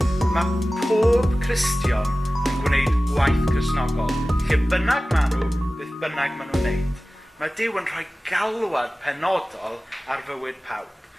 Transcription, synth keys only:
0.00 F#3 A#3 F#4 C#5
3.26 D#3 A#3 D#4 F#4
6.54 F#3 F#4 A#4 C#5

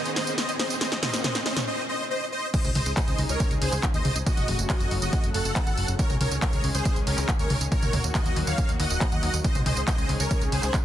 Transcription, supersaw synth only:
0.16 C5 D#5
0.38 C5 D#5
0.59 C5 D#5
0.81 C5 D#5
1.02 C5 D#5
1.24 C5 D#5
1.46 C5 D#5
1.67 C5 D#5
1.89 C5 D#5
2.10 C5 D#5
2.32 C5 D#5
2.54 C5 D#5
2.75 C5 D#5
2.97 C5 D#5
3.29 A#4 C#5
3.62 G#4 C5
3.94 C5 D#5
4.26 F#4 D#5
4.70 F#4 D#5
5.02 F#4 D#5
5.34 A4 F#5
5.99 A#4 C#5
6.20 A#4 C#5
6.42 A#4 C#5
6.74 G#4 C5
7.07 C#4 A#4
7.39 A#4 C#5
7.72 A#4 C#5
8.15 F#4 D#5
8.47 C#5 F5
8.80 D#5 F#5
9.44 C5 D#5
9.66 C5 D#5
9.88 C5 D#5
10.20 A#4 C#5
10.52 G#4 C5

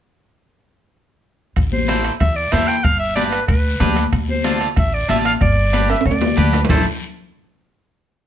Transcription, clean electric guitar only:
1.88 E4 A4 C5
2.52 E4 A4 C5
3.16 D4 G4 B4
3.80 D4 G4 B4
4.44 D4 F4 A4
5.08 D4 F4 A4
5.73 D4 G4 B4
6.37 D4 G4 B4
6.69 E4 A4 C5

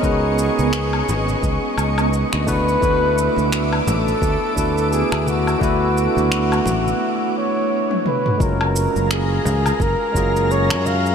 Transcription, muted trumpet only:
0.05 G#4
2.48 B4
3.88 A4
4.92 G#4
5.28 F#4
7.37 C#5
8.07 B4
8.41 A#4
9.13 G#4
9.82 A#4
10.52 C#5
10.87 F5

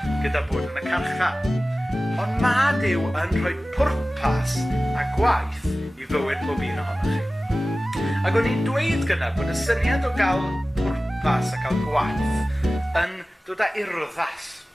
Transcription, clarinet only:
0.06 F#5
0.36 A4
0.53 C5
0.86 E5
1.01 F#5
1.32 D5
1.48 E5
1.78 F#5
1.94 G5
2.25 F#5
2.40 E5
2.72 D5
2.89 C#5
3.16 E4
3.32 G4
3.64 B4
3.80 C5
4.12 C#5
4.26 D5
4.56 F#5
6.14 C5
6.22 D#5
6.34 F#5
6.43 A5
6.51 G#5
6.59 F#5
6.67 G#5
6.76 F#5
6.82 F5
6.96 G#5
7.05 A5
7.19 C5
7.30 D#5
7.43 F#5
7.55 G5
7.67 G#5
7.77 A5
7.86 B5
7.97 A5
9.37 E5
9.66 D5
9.84 F#5
10.16 G#5
10.33 A#5
10.64 C#5
10.80 E5
11.10 G5
11.25 F#5
11.56 A5
11.73 B5
12.01 G#5
12.19 A5
12.49 C#5
12.64 F#5
12.94 A5

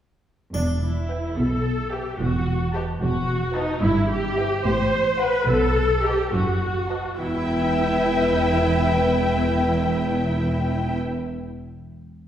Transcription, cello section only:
0.54 E2
1.37 B2
2.20 E2
3.02 E2
3.83 G2
4.65 A2
5.48 B2
6.33 F#2
7.19 E2

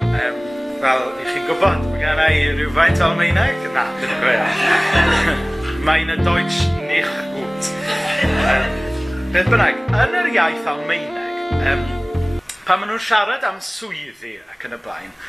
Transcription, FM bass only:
0.02 A#1
1.66 F1
2.28 F1
2.89 F1
3.30 F1
4.94 D#1
5.57 C2
6.18 F1
6.59 F1
8.24 D#1
8.86 C2
9.46 A#1
9.88 A#1
11.52 F1
12.15 F1

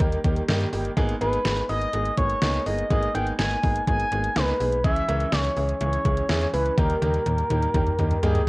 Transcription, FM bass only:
0.00 D#2
0.24 D#2
0.49 G2
0.73 G1
0.97 G#1
1.21 G#1
1.45 G#1
1.70 G#1
1.94 G#1
2.18 G#1
2.42 C#2
2.66 G1
2.91 G#1
3.15 G#1
3.39 G#1
3.63 G#1
3.87 G#1
4.12 G#1
4.36 C#2
4.60 B1
4.84 C#2
5.08 C#2
5.32 C#2
5.57 C#2
5.81 C#2
6.05 C#2
6.29 E2
6.53 C#2
6.78 D#2
7.02 D#2
7.26 D#2
7.50 D#2
7.74 D#2
7.99 D#2
8.23 G2

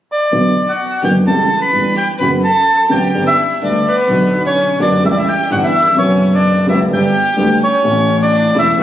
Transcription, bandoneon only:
0.12 D5
0.69 F#5
1.05 G5
1.27 A5
1.62 B5
1.97 G5
2.20 B5
2.44 A5
2.91 G5
3.27 E5
3.63 D5
3.88 B4
4.46 C#5
4.82 D5
5.06 E5
5.12 D5
5.17 E5
5.29 G5
5.52 F#5
5.64 E5
5.98 C#5
6.35 D5
6.69 E5
6.93 G5
7.63 C#5
8.23 D5
8.59 E5

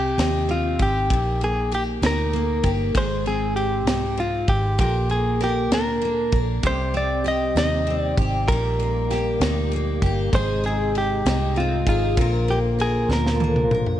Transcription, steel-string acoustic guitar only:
Already playing: C3 C4 G4
0.18 D#4
0.49 C4
0.80 G4
1.11 A#2
1.41 A#3
1.72 G4
2.02 D#4
2.33 A#3
2.64 G4
2.94 G#2 G#4
3.26 C4
3.87 D#4
4.17 C4
4.78 A#2 A#4
5.09 A#3
5.41 A#4
5.72 D4
6.02 A#3
6.33 A#4
6.63 C3 G4
6.94 C4
7.24 G4
7.56 D#4
7.87 C4
8.19 G4
8.49 A#2 G4
8.80 A#3
9.10 G4
9.41 D#4
9.73 A#3
10.03 G4
10.33 G#2 G#4
10.65 C4
11.26 D#4
11.57 C4
11.87 G#4
12.18 A#2 A#4
12.48 A#3
12.79 A#4
13.10 D4
13.40 A#3
13.71 A#4

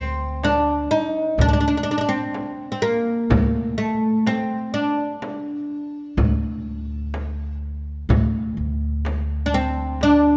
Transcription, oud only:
Already playing: C4
0.44 D4
0.91 D#4
1.41 D4
1.49 D4
1.53 D4
1.60 D4
1.68 D4
1.77 D4
1.83 D4
1.91 D4
1.98 D4
2.09 C4
2.72 C4
2.82 A#3
3.78 A3
4.27 C4
4.74 D4
9.46 D4
9.54 C4
10.03 D4

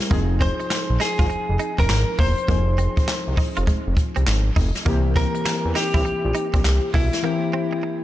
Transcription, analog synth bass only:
0.11 F1
0.90 A#1
1.19 G#1
1.30 F1
1.49 F1
1.79 F1
1.90 G#1
2.19 E1
2.49 F1
3.28 C2
3.57 F1
3.67 F1
3.87 F1
4.17 C2
4.27 G#1
4.57 F1
4.86 C2
5.65 E2
5.94 C2
6.06 A#1
6.25 A#1
6.54 A#1
6.65 C2
6.94 B1

